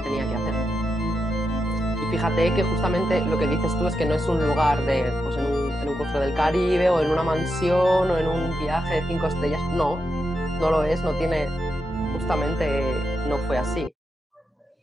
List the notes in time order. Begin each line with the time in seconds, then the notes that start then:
0.02 A1 A2 C6
0.18 E5
0.36 C5
0.51 C4 E5
0.66 C6
0.82 E5
0.98 E3 C6
1.14 E5
1.30 C5
1.47 C4 E5
1.64 C6
1.80 E5
1.95 A1 A2 C6
2.12 F5
2.28 C5
2.46 C4 F5
2.62 C6
2.77 F5
2.93 A1 A2 C6
3.06 C4 F5
3.26 C5
3.42 C4 F5
3.58 C6
3.75 F5
3.92 A#1 A#2 A#5
4.08 F5
4.23 A#4
4.39 D4 F5
4.56 D6
4.72 F5
4.88 F3 A#5
5.05 F5
5.20 A#4
5.37 D4 F5
5.52 D6
5.70 F5
5.86 A#1 A#2 A#5
6.03 G5
6.19 A#4
6.35 D4 G5
6.52 D6
6.68 G5
6.84 C2 C3 A#5
7.00 G5
7.17 A#4
7.34 C4 G5
7.51 E6
7.68 G5
7.84 F1 F2 A5
8.01 F5
8.17 A4
8.33 C4 F5
8.50 C6
8.67 F5
8.84 C3 A5
9.00 F5
9.18 A4
9.34 C4 F5
9.51 C6
9.69 F5
9.84 F1 F2
9.99 C3
10.10 C4
10.22 F4
10.35 A4
10.46 F5
10.59 C5
10.71 F5
10.83 C5
10.95 F5
11.09 C5
11.20 F5
11.33 C5
11.45 F5
11.58 A4
11.69 F4
11.81 A1 A2
11.93 A3
12.05 C4
12.18 F4
12.30 C5
12.42 F5
12.55 C5
12.67 F5
12.80 C5
12.91 F5
13.03 C5
13.16 F5
13.29 C5
13.40 F5
13.53 C5
13.65 F4
13.77 C2 C3